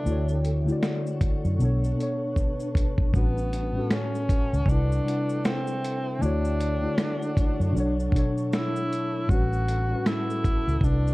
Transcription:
0.00 0.59 D3 medium
0.00 0.45 D4 medium
0.05 0.69 D2 loud
0.05 0.60 A3 medium
0.05 3.10 D4 medium
0.05 0.61 E4 medium
0.05 0.62 F#4 medium
0.05 1.58 A4 medium
0.05 1.58 F#5 medium
0.05 3.10 C#6 medium
0.05 shaker medium
0.11 0.63 C#5 medium
0.29 shaker soft
0.45 closed hi-hat medium
0.45 shaker soft
0.64 1.58 D3 medium
0.64 1.59 A3 medium
0.64 1.60 E4 medium
0.64 shaker soft
0.70 1.61 F#4 medium
0.70 1.62 D5 medium
0.83 finger snap medium
0.83 snare loud
0.83 shaker medium
1.07 shaker soft
1.21 kick loud
1.21 closed hi-hat medium
1.21 shaker medium
1.45 1.57 F#2 medium
1.45 shaker soft
1.57 1.92 B1 loud
1.57 1.93 B2 medium
1.57 1.95 B3 medium
1.57 1.96 D4 medium
1.57 3.12 B4 medium
1.57 3.12 A5 medium
1.57 shaker medium
1.63 1.97 A4 medium
1.63 1.97 C#5 medium
1.84 shaker soft
1.94 3.02 B2 medium
1.94 3.04 B3 medium
1.99 3.04 D4 medium
1.99 3.05 A4 medium
1.99 3.06 C#5 loud
1.99 closed hi-hat medium
1.99 shaker soft
2.36 kick medium
2.36 shaker medium
2.60 shaker soft
2.75 kick medium
2.75 closed hi-hat medium
2.75 shaker medium
2.98 kick medium
3.11 3.78 A1 loud
3.11 3.67 A2 medium
3.11 3.68 G3 medium
3.11 3.68 C#4 medium
3.11 6.18 A4 medium
3.11 4.66 F#5 medium
3.11 4.66 A5 medium
3.11 4.66 C#6 medium
3.11 kick loud
3.15 3.94 B3 medium
3.15 3.69 F#4 medium
3.15 3.70 B4 medium
3.15 shaker medium
3.38 shaker soft
3.53 closed hi-hat medium
3.53 shaker medium
3.72 4.66 A2 medium
3.72 4.66 G3 medium
3.72 4.68 C#4 medium
3.78 4.69 F#4 medium
3.78 4.69 A4 medium
3.91 4.70 C#4 loud
3.91 finger snap medium
3.91 snare loud
3.91 shaker medium
4.15 shaker soft
4.29 kick loud
4.29 closed hi-hat medium
4.29 shaker medium
4.53 4.65 C#2 medium
4.53 shaker soft
4.65 4.98 C2 loud
4.65 5.01 C3 medium
4.65 5.03 G3 medium
4.65 5.03 D4 medium
4.65 6.20 E5 medium
4.65 6.20 G5 medium
4.65 kick medium
4.69 5.47 D4 loud
4.69 5.04 E4 medium
4.69 5.05 B4 medium
4.69 shaker medium
4.92 shaker soft
5.04 6.11 C3 medium
5.04 6.12 G3 medium
5.04 6.12 D4 medium
5.08 6.14 E4 medium
5.08 6.14 B4 medium
5.08 closed hi-hat medium
5.08 shaker soft
5.29 shaker soft
5.45 6.24 C4 medium
5.45 finger snap medium
5.45 snare loud
5.45 shaker medium
5.67 shaker medium
5.85 closed hi-hat medium
5.85 shaker medium
6.18 6.85 D2 loud
6.18 6.74 D3 medium
6.18 6.75 A3 medium
6.18 9.26 D4 medium
6.18 8.28 D4 loud
6.18 6.76 E4 medium
6.18 7.73 A4 medium
6.18 7.73 F#5 medium
6.18 10.78 C#6 medium
6.23 6.77 F#4 medium
6.23 6.78 C#5 medium
6.23 shaker medium
6.45 shaker medium
6.61 closed hi-hat medium
6.61 shaker medium
6.80 7.73 D3 medium
6.80 7.74 A3 medium
6.80 7.75 E4 medium
6.85 7.76 F#4 medium
6.85 7.77 A4 medium
6.98 finger snap medium
6.98 snare loud
6.98 shaker medium
7.22 shaker soft
7.37 kick loud
7.37 closed hi-hat medium
7.37 shaker medium
7.60 7.73 F#2 medium
7.60 shaker soft
7.72 8.07 B1 loud
7.72 8.09 B2 medium
7.72 8.10 F#3 medium
7.72 11.14 A4 medium
7.72 9.27 A5 medium
7.76 8.11 D4 medium
7.76 8.12 A4 medium
7.76 8.13 C#5 medium
7.76 shaker medium
8.00 shaker soft
8.12 9.19 B2 medium
8.12 9.20 F#3 medium
8.12 9.20 D4 medium
8.12 kick medium
8.16 9.21 A4 medium
8.16 9.22 C#5 loud
8.16 closed hi-hat medium
8.16 shaker soft
8.38 shaker soft
8.53 9.31 E4 loud
8.53 finger snap medium
8.53 snare loud
8.53 shaker medium
8.76 shaker medium
8.93 closed hi-hat medium
8.93 shaker medium
9.27 9.93 A1 loud
9.27 9.82 A2 medium
9.27 9.83 G3 medium
9.27 9.84 C#4 medium
9.27 10.09 F#4 loud
9.27 10.80 F#5 medium
9.27 11.14 A5 medium
9.27 kick loud
9.27 shaker medium
9.32 9.85 F#4 medium
9.32 9.86 B4 medium
9.53 shaker soft
9.68 closed hi-hat medium
9.68 shaker soft
9.88 10.82 A2 medium
9.88 10.81 G3 medium
9.88 10.83 C#4 medium
9.93 10.84 F#4 medium
9.93 10.85 B4 medium
10.06 10.86 E4 loud
10.06 finger snap medium
10.06 snare loud
10.06 shaker medium
10.30 shaker soft
10.44 kick loud
10.44 closed hi-hat medium
10.44 shaker medium
10.67 10.80 C#2 medium
10.67 shaker soft
10.80 11.14 C2 loud
10.80 11.14 C3 medium
10.80 11.14 G3 medium
10.80 11.14 D4 medium
10.80 11.14 E5 medium
10.80 11.14 G5 loud
10.80 kick loud
10.80 shaker medium
10.84 11.14 D4 loud
10.84 11.14 E4 medium
10.84 11.14 B4 medium
11.07 shaker soft

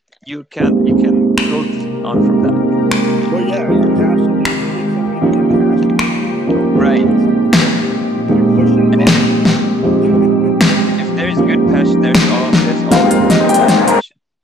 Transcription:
0.60 3.65 C3 medium
0.60 0.87 G#3 medium
0.60 4.99 G#3 medium
0.60 0.87 A#3 medium
0.60 0.88 C4 medium
0.60 0.88 D#4 medium
0.60 3.65 G4 medium
0.60 0.88 G4 medium
0.60 3.65 A#4 medium
0.88 2.11 G#3 medium
0.88 2.12 A#3 medium
0.88 2.12 C4 medium
0.88 2.13 D#4 medium
0.92 2.13 G4 medium
1.38 finger snap medium
2.14 2.40 G#3 medium
2.14 2.41 A#3 medium
2.14 2.42 C4 medium
2.14 2.42 D#4 medium
2.14 2.42 G4 loud
2.42 3.65 G#3 medium
2.42 3.66 A#3 medium
2.42 3.66 C4 medium
2.42 3.67 D#4 medium
2.42 3.67 G4 medium
2.91 finger snap medium
3.67 5.02 D#3 medium
3.67 3.94 F3 medium
3.67 3.95 G#3 medium
3.67 3.95 C4 medium
3.67 3.96 D#4 medium
3.67 5.02 F4 medium
3.67 5.02 G4 medium
3.67 3.96 G4 loud
3.96 5.01 F3 medium
3.96 5.01 G#3 medium
3.96 5.02 C4 medium
3.96 5.02 D#4 medium
4.00 5.03 G4 medium
4.45 finger snap medium
5.03 6.74 C#3 medium
5.03 6.74 F3 medium
5.03 6.74 D#4 medium
5.03 12.88 G4 medium
5.21 5.48 F3 medium
5.21 5.49 A#3 medium
5.21 5.49 C#4 medium
5.21 5.49 D#4 medium
5.21 5.50 G4 medium
5.50 6.45 F3 medium
5.50 6.45 A#3 medium
5.50 6.46 C#4 medium
5.50 6.46 D#4 medium
5.54 6.47 G4 medium
5.99 finger snap medium
6.47 6.73 F3 medium
6.47 6.74 A#3 medium
6.47 6.74 C#4 medium
6.47 6.74 D#4 medium
6.47 6.74 A#4 medium
6.75 9.81 A#2 medium
6.75 7.02 G#3 medium
6.75 11.14 G#3 medium
6.75 7.03 A#3 medium
6.75 7.03 C4 medium
6.75 9.81 C4 medium
6.75 7.03 D#4 medium
6.75 7.04 G4 loud
7.04 8.27 G#3 medium
7.04 8.27 A#3 medium
7.04 8.28 C4 medium
7.04 8.28 D#4 medium
7.08 8.29 G4 medium
7.53 finger snap medium
7.53 snare loud
8.29 8.56 G#3 medium
8.29 8.57 A#3 medium
8.29 8.57 C4 medium
8.29 8.57 D#4 medium
8.29 8.57 G4 loud
8.57 9.81 G#3 medium
8.57 9.81 A#3 medium
8.57 9.82 C4 medium
8.57 9.82 D#4 medium
8.61 9.83 G4 medium
9.07 finger snap medium
9.07 snare loud
9.45 snare medium
9.83 10.10 F3 medium
9.83 12.88 F3 medium
9.83 10.11 G#3 medium
9.83 10.11 C4 medium
9.83 12.88 D#4 medium
9.83 10.11 D#4 medium
9.83 10.11 G4 medium
10.11 11.16 F3 medium
10.11 11.17 G#3 medium
10.11 11.17 C4 medium
10.11 11.18 D#4 medium
10.15 11.18 G4 medium
10.61 finger snap medium
10.61 snare loud
11.18 12.90 C#4 medium
11.37 11.64 F3 medium
11.37 11.64 A#3 medium
11.37 11.65 C#4 medium
11.37 11.65 D#4 medium
11.37 11.65 G4 loud
11.65 12.88 F3 medium
11.65 12.89 A#3 medium
11.65 12.89 C#4 medium
11.65 12.90 D#4 medium
11.65 12.90 G4 medium
12.15 finger snap medium
12.15 snare loud
12.53 snare medium
12.90 14.02 C3 medium
12.90 13.17 G#3 medium
12.90 13.19 G#3 medium
12.90 14.02 G#3 medium
12.90 13.18 A#3 medium
12.90 14.02 A#3 medium
12.90 13.19 C4 medium
12.90 13.19 D#4 medium
12.90 13.08 F4 medium
12.90 14.02 G4 medium
12.90 13.19 G4 loud
12.90 13.19 A#4 medium
12.90 13.19 C5 medium
12.90 13.08 F5 medium
12.90 13.19 G5 loud
12.90 snare soft
12.90 closed hi-hat medium
12.90 riser medium
13.11 13.28 F4 medium
13.11 13.28 F5 medium
13.11 closed hi-hat medium
13.19 14.02 G#3 medium
13.19 13.28 G#3 medium
13.19 14.02 A#3 medium
13.19 14.02 C4 medium
13.19 13.28 D#4 medium
13.19 14.02 D#4 medium
13.19 14.02 G4 medium
13.19 13.28 A#4 medium
13.19 13.28 C5 medium
13.19 13.28 A#5 medium
13.30 13.47 D#4 medium
13.30 13.47 D#5 medium
13.30 snare soft
13.30 closed hi-hat medium
13.40 13.57 G#3 medium
13.40 13.57 D#4 medium
13.40 13.57 A#4 medium
13.40 13.57 C5 medium
13.40 13.57 G5 medium
13.49 13.83 G4 medium
13.49 13.83 G5 medium
13.49 closed hi-hat soft
13.54 closed hi-hat medium
13.59 13.66 G#3 medium
13.59 13.66 D#4 medium
13.59 13.66 A#4 medium
13.59 13.66 C5 medium
13.59 13.66 G5 medium
13.68 13.76 G#3 medium
13.68 13.76 D#4 medium
13.68 13.76 A#4 medium
13.68 13.76 C5 medium
13.68 13.76 G5 medium
13.68 snare soft
13.68 closed hi-hat medium
13.79 13.95 G#3 medium
13.79 13.95 D#4 medium
13.79 13.95 A#4 medium
13.79 13.95 C5 medium
13.79 13.95 G#5 loud
13.88 14.02 A#4 medium
13.88 14.02 A#5 medium
13.88 closed hi-hat medium
13.98 14.02 G#3 medium
13.98 14.02 D#4 medium
13.98 14.02 A#4 medium
13.98 14.02 C5 medium
13.98 14.02 G5 medium

